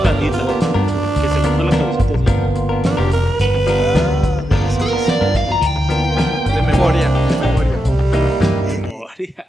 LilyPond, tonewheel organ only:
\new Staff \with { instrumentName = "Tonewheel organ" } { \time 4/4 \key c \major \tempo 4 = 108 <ais b f'>4. r4 <ais b f'>4 r8 | <ais b f'>4. r4 <g b f'>4 r8 | <ais b f'>4. r4 <ais b f'>4 r8 | <bes c' e'>4. r4 <bes dis' e'>4 r8 | }